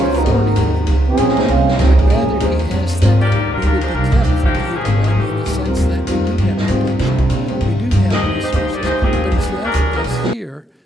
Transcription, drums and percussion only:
0.14 ride
0.26 kick, ride
0.56 kick, hi-hat pedal, ride
0.87 kick, ride
1.17 kick, hi-hat pedal, ride
1.29 snare
1.37 snare, ride
1.48 kick, ride
1.68 snare
1.79 kick, snare, hi-hat pedal, ride
1.99 kick, ride
2.10 kick, ride
2.40 kick, hi-hat pedal, ride
2.59 ride
2.71 kick, ride
2.90 ride
3.02 kick, hi-hat pedal, ride
3.32 kick, ride
3.62 kick, hi-hat pedal, ride
3.81 ride
3.93 kick
4.12 kick, crash
4.23 hi-hat pedal
4.43 kick
4.54 kick, ride
4.85 kick, hi-hat pedal, ride
5.04 ride
5.16 kick
5.46 kick, hi-hat pedal, ride
5.65 ride
5.77 kick, ride
6.07 kick, hi-hat pedal, ride
6.27 ride
6.38 kick, ride
6.57 snare
6.68 kick, hi-hat pedal, ride
6.87 ride
6.99 kick, snare, ride
7.18 kick, ride
7.30 kick, hi-hat pedal, ride
7.48 ride
7.61 kick, ride
7.91 kick, hi-hat pedal, ride
8.10 snare, ride
8.52 kick, hi-hat pedal, ride
8.83 kick, snare, ride
9.02 kick
9.13 kick, hi-hat pedal, ride
9.32 kick, ride
9.43 kick, ride
9.74 kick, hi-hat pedal, ride
9.93 ride
10.04 kick, ride
10.23 snare

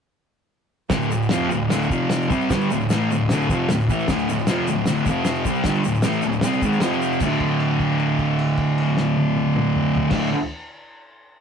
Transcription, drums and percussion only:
0.90 kick, snare, crash, shaker
1.02 shaker
1.11 shaker
1.22 shaker
1.29 snare, crash, shaker
1.51 shaker
1.70 snare, crash, shaker
1.82 shaker
1.90 kick, shaker
2.10 snare, crash, shaker
2.22 shaker
2.30 kick, shaker
2.41 shaker
2.50 kick, snare, crash, shaker
2.61 shaker
2.71 shaker
2.80 shaker
2.90 snare, crash, shaker
3.11 shaker
3.29 snare, crash, shaker
3.41 shaker
3.49 kick, shaker
3.69 snare, crash, shaker
3.80 shaker
3.89 kick, shaker
4.00 shaker
4.08 kick, snare, crash, shaker
4.19 shaker
4.29 shaker
4.39 shaker
4.47 snare, crash, shaker
4.67 shaker
4.86 snare, crash, shaker
5.06 kick, shaker
5.25 snare, crash, shaker
5.45 kick, shaker
5.55 shaker
5.64 kick, snare, crash, shaker
5.75 shaker
5.84 shaker
5.95 shaker
6.02 snare, crash, shaker
6.13 shaker
6.22 shaker
6.33 shaker
6.41 snare, crash, shaker
6.62 kick, shaker
6.73 shaker
6.80 snare, crash, shaker
6.92 shaker
7.02 shaker
7.12 shaker
7.20 kick, crash, shaker
7.40 kick, crash
7.60 crash
7.80 kick, crash
7.99 crash
8.19 kick, crash
8.39 crash
8.58 kick, crash
8.78 crash
8.97 snare
9.16 high tom
9.37 high tom
9.56 mid tom
9.76 mid tom
9.95 floor tom
10.11 kick, snare, crash

